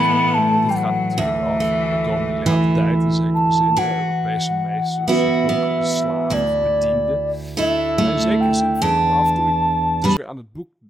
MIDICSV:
0, 0, Header, 1, 4, 480
1, 0, Start_track
1, 0, Tempo, 842697
1, 676, Time_signature, 6, 3, 24, 8
1, 1163, Tempo, 865801
1, 3083, Tempo, 824176
1, 5799, End_track
2, 0, Start_track
2, 0, Title_t, "Flute"
2, 0, Program_c, 0, 73
2, 0, Note_on_c, 0, 83, 88
2, 195, Note_on_c, 0, 81, 80
2, 204, Note_off_c, 0, 83, 0
2, 402, Note_on_c, 0, 79, 57
2, 410, Note_off_c, 0, 81, 0
2, 431, Note_on_c, 0, 78, 76
2, 440, Note_off_c, 0, 79, 0
2, 677, Note_on_c, 0, 76, 78
2, 685, Note_off_c, 0, 78, 0
2, 1646, Note_off_c, 0, 76, 0
2, 1887, Note_on_c, 0, 81, 77
2, 2130, Note_on_c, 0, 78, 71
2, 2139, Note_off_c, 0, 81, 0
2, 2847, Note_on_c, 0, 76, 70
2, 2855, Note_off_c, 0, 78, 0
2, 3567, Note_on_c, 0, 74, 72
2, 3576, Note_off_c, 0, 76, 0
2, 4138, Note_off_c, 0, 74, 0
2, 4297, Note_on_c, 0, 76, 81
2, 4774, Note_on_c, 0, 79, 77
2, 4783, Note_off_c, 0, 76, 0
2, 5014, Note_on_c, 0, 81, 90
2, 5023, Note_off_c, 0, 79, 0
2, 5730, Note_on_c, 0, 83, 93
2, 5739, Note_off_c, 0, 81, 0
2, 5799, Note_off_c, 0, 83, 0
2, 5799, End_track
3, 0, Start_track
3, 0, Title_t, "Steel-string acoustic guitar"
3, 0, Program_c, 1, 25
3, 0, Note_on_c, 1, 45, 64
3, 0, Note_on_c, 1, 52, 65
3, 0, Note_on_c, 1, 57, 60
3, 670, Note_on_c, 1, 38, 71
3, 672, Note_off_c, 1, 45, 0
3, 910, Note_off_c, 1, 57, 0
3, 912, Note_on_c, 1, 57, 50
3, 1393, Note_off_c, 1, 52, 0
3, 1395, Note_on_c, 1, 52, 61
3, 2119, Note_off_c, 1, 52, 0
3, 2119, Note_on_c, 1, 52, 59
3, 2122, Note_on_c, 1, 66, 51
3, 2129, Note_off_c, 1, 38, 0
3, 2178, Note_off_c, 1, 57, 0
3, 2843, Note_off_c, 1, 66, 0
3, 2845, Note_on_c, 1, 59, 50
3, 2852, Note_on_c, 1, 64, 46
3, 2853, Note_on_c, 1, 66, 58
3, 3067, Note_off_c, 1, 59, 0
3, 3074, Note_on_c, 1, 59, 53
3, 3548, Note_on_c, 1, 38, 57
3, 3551, Note_off_c, 1, 66, 0
3, 3553, Note_off_c, 1, 64, 0
3, 3553, Note_on_c, 1, 64, 55
3, 3565, Note_off_c, 1, 52, 0
3, 3610, Note_off_c, 1, 59, 0
3, 4286, Note_on_c, 1, 57, 56
3, 4287, Note_on_c, 1, 62, 46
3, 4291, Note_off_c, 1, 64, 0
3, 4293, Note_on_c, 1, 64, 61
3, 4519, Note_off_c, 1, 57, 0
3, 4526, Note_on_c, 1, 57, 58
3, 4999, Note_off_c, 1, 38, 0
3, 5011, Note_on_c, 1, 40, 76
3, 5014, Note_off_c, 1, 64, 0
3, 5016, Note_off_c, 1, 62, 0
3, 5016, Note_on_c, 1, 62, 55
3, 5051, Note_off_c, 1, 57, 0
3, 5721, Note_off_c, 1, 62, 0
3, 5723, Note_on_c, 1, 55, 52
3, 5727, Note_on_c, 1, 59, 42
3, 5728, Note_on_c, 1, 62, 58
3, 5799, Note_off_c, 1, 40, 0
3, 5799, Note_off_c, 1, 55, 0
3, 5799, Note_off_c, 1, 59, 0
3, 5799, Note_off_c, 1, 62, 0
3, 5799, End_track
4, 0, Start_track
4, 0, Title_t, "Cello"
4, 0, Program_c, 2, 42
4, 0, Note_on_c, 2, 59, 82
4, 211, Note_on_c, 2, 57, 72
4, 220, Note_off_c, 2, 59, 0
4, 393, Note_on_c, 2, 55, 57
4, 401, Note_off_c, 2, 57, 0
4, 442, Note_on_c, 2, 54, 65
4, 451, Note_off_c, 2, 55, 0
4, 695, Note_on_c, 2, 52, 65
4, 704, Note_off_c, 2, 54, 0
4, 1655, Note_off_c, 2, 52, 0
4, 5799, End_track
0, 0, End_of_file